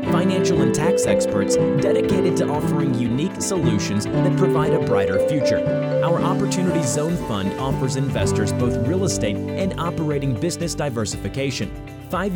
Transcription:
X:1
M:4/4
L:1/16
Q:"Swing 16ths" 1/4=118
K:G
V:1 name="Marimba"
z2 G2 A2 B2 c3 B3 A2 | G8 z8 | z2 G2 A2 B2 c2 d2 d2 c2- | c12 z4 |
G16- | G16 |]
V:2 name="Steel-string acoustic guitar"
[A,,E,G,CEA]4 [A,,E,G,CEA]2 [G,CEA]2 [G,CEA]2 [G,CEA]2 [A,,E,G,CEA]4 | [A,,E,G,CEA]4 [A,,E,G,CEA]2 [G,CEA]2 [G,CEA]2 [G,CEA]2 [A,,E,G,CEA]4 | [D,F,CDA]4 [D,F,CDA]2 [CDA]2 [F,CDA]2 [CDA]2 [D,F,CDA]4 | [D,F,CDA]4 [D,F,CDA]2 [CDA]2 [F,CDA]2 [CDA]2 [D,F,CDA]4 |
[G,,D,G,B,DA]16- | [G,,D,G,B,DA]16 |]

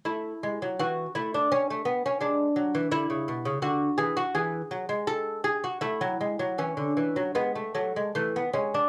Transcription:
X:1
M:3/4
L:1/16
Q:1/4=83
K:A
V:1 name="Lute"
E4 F2 E D C A, B, C | D4 E4 F2 G F | G4 A2 G F E4 | C4 B, A, F, G, A, B, C D |]
V:2 name="Lute" clef=bass
A,2 G, F, E,2 A,6 | G,2 F, E, D, C, B,, C, D,2 E,2 | E,2 F, G,4- G, A, F, G, F, | E, D, E, F, G,2 A,2 E,2 G,2 |]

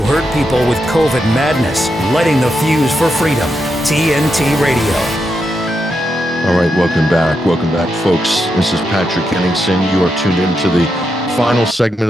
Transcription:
X:1
M:4/4
L:1/8
Q:1/4=123
K:Am
V:1 name="Lead electric guitar"
z2 (3G A c- (3c d e c A- | A4- A z3 | z2 (3G A c d2 e g | ^g6 z2 |
z8 | z8 |]
V:2 name="Distorted electric guitar" clef=bass
[A,,E,A,]4 [A,,E,A,]4 | [D,A,D]4 [D,A,D]4 | [A,,E,A,]4 [A,,E,A,]4 | [E,,B,,E,]4 [E,,B,,E,]4 |
[A,,E,] [A,,E,] [A,,^F,] [A,,E,] [A,,G,] [A,,G,] [A,,F,] [A,,E,] | [D,A,] [D,A,] [D,B,] [D,A,] [D,C] [D,C] [D,B,] [D,A,] |]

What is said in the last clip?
hurt people with COVID madness, lighting the fuse for freedom. TNT Radio. All right, welcome back. Welcome back, folks. This is Patrick Henningsen. You are tuned into the final segment